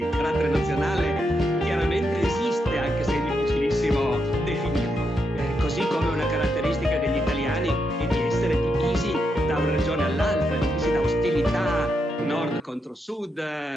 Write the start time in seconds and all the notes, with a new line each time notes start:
Already playing: F2 A#3 D4 G4 A#4
0.02 A#3 D4 G4
0.13 A#3 A#4, kick, closed hi-hat
0.33 D#2 D#3 G3 A#3 D4 G4, open hi-hat
0.55 D2 G4, kick, snare, closed hi-hat
0.75 D2 G3 A#3 D4 G4, open hi-hat
0.97 D#2 D#3 G3 A#3 D4 G4, kick, closed hi-hat
1.19 D4 F4, open hi-hat
1.30 D#2
1.38 D#3 G3 A#3 D4 G4, kick, snare, closed hi-hat
1.61 D#2 G4, open hi-hat
1.69 A#3 D4 G4
1.81 D#2 A#3, kick, closed hi-hat
2.01 F2 D#3 G3 A#3 D4 G4, open hi-hat
2.23 F4 A#4, kick, snare, closed hi-hat
2.35 G4
2.43 G3 A#3 D4 G4, open hi-hat
2.64 A#1 A#2 D3 F3 A#3 D4 G#4 C5, kick, closed hi-hat
2.86 A#1 D4, open hi-hat
3.07 A#2 D3 F3 A#3 D4 G#4 A#4, kick, snare, closed hi-hat
3.28 C2 G#4, open hi-hat
3.38 F3 A#3 D4 G#4
3.49 A#3, kick, closed hi-hat
3.69 A#1 A#2 D3 F3 A#3 D4 G#4, open hi-hat
3.91 G#1 G#4, kick, snare, closed hi-hat
4.11 G#1 F3 A#3 D4 G#4, open hi-hat
4.33 A#1 A#2 D3 F3 A#3 D4 G#4, kick, closed hi-hat
4.54 D4, open hi-hat
4.65 A#1
4.75 A#2 D3 F3 A#3 D4 G#4, kick, snare, closed hi-hat
4.96 A#1 G#4, open hi-hat
5.07 F3 A#3 D4 G#4
5.17 A#1 A#3, kick, closed hi-hat
5.38 C2 A#2 D3 F3 A#3 D4 G#4, open hi-hat
5.59 G#4, kick, snare
5.70 snare
5.80 F3 A#3 D4 G#4 A#4, snare
5.91 snare
6.01 G#1 D#3 A#3 C4 D#4 G#4 A#4 C5, kick, crash
6.22 G#1 A#3 C4 D#4 G#4 C5, open hi-hat
6.43 C4 G#4 C5, kick, snare, closed hi-hat
6.64 C2 G#3 A#3 D#4 G#4 C5 D5, open hi-hat
6.84 A#3 C4 D#4 G#4 A#4 C5 D#5, kick, closed hi-hat
7.06 A#1 C4, open hi-hat
7.16 G#3 A#3 D#4 G#4 C5
7.27 G#1 C4 G#4 A#4 C5, kick, snare, closed hi-hat
7.47 G#1 G#3 A#3 C4 D#4 G#4 C5, open hi-hat
7.68 A#1 F3 A#3 C#4 F4 A#4 C#5, kick, closed hi-hat
7.88 F3 A#3 C#4 F4, open hi-hat
8.00 A#1
8.10 A#2 C#4 F4 A#4, kick, snare, closed hi-hat
8.30 A#1 A#2 F3 A#3 C#4 F4, open hi-hat
8.52 A#1 F3 A#3 C#4 F4 C5, kick, closed hi-hat
8.74 C2 C#4, open hi-hat
8.83 A#2 F3 A#3 C#4 F4
8.95 C#4 F4 C#5, kick, snare, closed hi-hat
9.14 A#2 F3 A#3 C#4 F4 A#4, open hi-hat
9.35 D#2 D#3 G3 A#3 D#4 G4 A#4, kick, closed hi-hat
9.56 D#2 D#3 G3 A#3 D#4 C5, open hi-hat
9.78 D#4 G4 C5, kick, snare, closed hi-hat
9.98 F2 D#3 G3 A#3 D#4 D5, open hi-hat
10.19 D#3 G3 A#3 D#4 G4 C5 D#5, kick, closed hi-hat
10.41 D#2 D#4, open hi-hat
10.51 D#3 G3 A#3 D#4 C5
10.62 D2 D#4 G4 A#4, kick, snare, closed hi-hat
10.82 G#1 D#3 G3 A#3 D#4 A#4, open hi-hat
11.03 A#1 D3 F3 A#3 D4 F4 A#4, kick, closed hi-hat
11.24 D3 F3 A#3 D4, open hi-hat
11.35 A#1
11.45 A#2 D4 F4 G4 D5, kick, snare, closed hi-hat
11.66 A#1 A#2 D3 F3 A#3 D4 D5, open hi-hat
11.87 D3 F3 A#3 D4 F4 A#4
12.09 A#3
12.18 A#2 D3 F3 A#3 D4
12.29 D4 F4 G#4
12.50 A#2 D3 F3 A#3 D4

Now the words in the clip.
Il carattere nazionale chiaramente esiste, anche se è difficilissimo definirlo. Eh, così come una caratteristica degli italiani è di essere divisi da una regione all'altra, divisi da ostilità nord contro sud,